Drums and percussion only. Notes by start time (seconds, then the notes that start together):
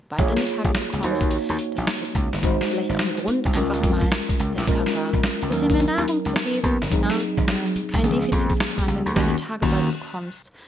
0.18 kick, closed hi-hat
0.36 snare, closed hi-hat
0.47 closed hi-hat
0.65 kick, closed hi-hat
0.75 snare, closed hi-hat
0.93 closed hi-hat
1.03 closed hi-hat
1.21 kick, closed hi-hat
1.31 closed hi-hat
1.49 closed hi-hat
1.59 closed hi-hat
1.77 closed hi-hat
1.87 snare, closed hi-hat
2.05 closed hi-hat
2.15 kick, closed hi-hat
2.33 snare, closed hi-hat
2.43 kick, closed hi-hat
2.61 snare, closed hi-hat
2.71 closed hi-hat
2.89 closed hi-hat
2.99 snare, closed hi-hat
3.17 closed hi-hat
3.28 closed hi-hat
3.45 kick, closed hi-hat
3.56 closed hi-hat
3.74 closed hi-hat
3.84 kick, closed hi-hat
4.01 kick, closed hi-hat
4.12 snare, closed hi-hat
4.29 kick, closed hi-hat
4.40 closed hi-hat
4.58 snare, closed hi-hat
4.67 kick, closed hi-hat
4.86 snare, closed hi-hat
4.96 closed hi-hat
5.13 kick, closed hi-hat
5.23 snare, closed hi-hat
5.42 closed hi-hat
5.52 closed hi-hat
5.70 kick, closed hi-hat
5.80 closed hi-hat
5.98 closed hi-hat
6.08 closed hi-hat
6.25 closed hi-hat
6.36 snare, closed hi-hat
6.54 closed hi-hat
6.64 kick, closed hi-hat
6.82 snare, closed hi-hat
6.92 kick, closed hi-hat
7.09 snare, closed hi-hat
7.20 closed hi-hat
7.37 kick, closed hi-hat
7.48 snare, closed hi-hat
7.66 closed hi-hat
7.76 closed hi-hat
7.94 kick, closed hi-hat
8.04 closed hi-hat
8.22 closed hi-hat
8.32 kick, closed hi-hat
8.50 kick, closed hi-hat
8.60 snare, closed hi-hat
8.78 kick, closed hi-hat
8.88 closed hi-hat
9.06 closed hi-hat
9.16 kick, snare
9.62 kick, crash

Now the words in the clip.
bald deine Tage bekommst. Das ist jetzt vielleicht auch ein Grund, einfach mal deinem Körper ein bisschen mehr Nahrung zu geben, ja? ähm, kein Defizit zu fahren, wenn du deine Tage bald bekommst.